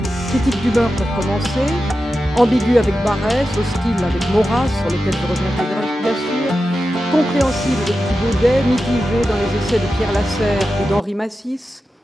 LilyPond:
<<
  \new Staff \with { instrumentName = "Upright piano" } { \time 4/4 \key g \mixolydian \tempo 4 = 131 <g' a' f''>4 <g' a' f''>4 <a' b' g''>4 <a' b' g''>4 | <a' d'' fis''>4 <a' d'' fis''>4 <a' b' g''>4 <a' b' g''>4 | <a' f'' g''>4 <a' f'' a''>4 <a' b' g''>4 <a' b' g''>4 | <a' d'' fis''>4 <a' d'' e''>4 <a' c'' f''>4 <a' c'' f''>4 |
<g' b' f''>8 <g' b' f''>8 <g' b' f''>4 <g' b' d''>4 <g' b' f''>4 | <g' b' f''>8 <g' b' f''>8 <g' b' f''>4 <g' b' f''>4 <g' b' f''>4 | }
  \new Staff \with { instrumentName = "Tonewheel organ" } { \time 4/4 \key g \mixolydian <f' g' a'>2 <b g' a'>2 | <d' fis' a'>2 <b g' a'>2 | <f' g' a'>2 <b g' a'>2 | <d' fis' a'>2 <c' f' a'>2 |
<f' g' b'>1~ | <f' g' b'>1 | }
  \new Staff \with { instrumentName = "Steel-string acoustic guitar" } { \time 4/4 \key g \mixolydian <f a c' f' g'>8 <c' f' g'>8 <a c' f' g'>8 <c' f' g'>8 <g, d a b d' g'>8 <a b d' g'>8 <a b d' g'>4 | <d a d' fis' a'>8 <d' fis' a'>8 <a d' fis' a'>8 <d' fis' a'>8 <g, d a b d' g'>8 <a b d' g'>8 <a b d' g'>4 | <f a c' f' g'>8 <c' f' g'>8 <a c' f' g'>8 <c' f' g'>8 <g, d a b d' g'>8 <a b d' g'>8 <a b d' g'>4 | <d a d' fis' a'>8 <d' fis' a'>8 <a d' fis' a'>8 <d' fis' a'>8 <f a c' f' a'>8 <c' f' a'>8 <a c' f' a'>4 |
<g, g b d' f' g'>8 <b d' f' g'>8 <g, g b d' f' g'>8 <b d' f' g'>8 <b d' f' g'>4 <g, g b d' f' g'>8 <b d' f' g'>8 | <g, g b d' f' g'>8 <b d' f' g'>8 <g, g b d' f' g'>8 <b d' f' g'>8 <b d' f' g'>4 <g, g b d' f' g'>8 <b d' f' g'>8 | }
  \new Staff \with { instrumentName = "Overdriven electric guitar" } { \clef bass \time 4/4 \key g \mixolydian f8 a8 g'8 g8 g8 d'8 b'8 g'8 | d8 d8 fis'8 d'8 g8 d'8 a'8 b8 | f8 g8 f'8 c'8 g8 d'8 a'8 b8 | d8 d8 fis'8 d'8 f8 c'8 a'8 f'8 |
<g, d f g b g'>4. <g, d f g b g'>2~ <g, d f g b g'>8 | <g, d f g b g'>4. <g, d f g b g'>2~ <g, d f g b g'>8 | }
  \new Staff \with { instrumentName = "Fingered electric bass" } { \clef bass \time 4/4 \key g \mixolydian f,,8 f,,8 f,,8 f,,8 g,,8 g,,8 cis,4 | d,8 d,8 d,8 d,8 g,,8 g,,8 g,,8 g,,8 | f,,8 f,,8 f,,8 f,,8 g,,8 g,,8 c,4 | r1 |
g,,8 d,8 g,8 g,,8 g,,4 g,,8 f,,8 | f,,8 g,,8 r8 g,,8 f,8 g,,8 g,,8 d,8 | }
  \new DrumStaff \with { instrumentName = "Drums" } \drummode { \time 4/4 <cymc hh bd>8 hh16 bd16 <hh sn>8 hh8 <hh bd>8 hh8 <hh sn>8 hh8 | <hh bd>8 hh16 bd16 <hh sn>16 sn16 hh8 <hh bd>8 hh8 <hh sn>8 hh8 | <hh bd>8 hh16 <bd sn>16 <hh sn>16 sn16 hh16 sn16 <hh bd>8 hh8 <hh sn>8 hh8 | r4 r4 r4 r4 |
<cymc bd cymr>4 <cymr sn>8 bd8 <bd cymr>4 <cymr sn>4 | <bd cymr>4 <cymr sn>8 bd8 <bd cymr>4 <cymr sn>4 | }
>>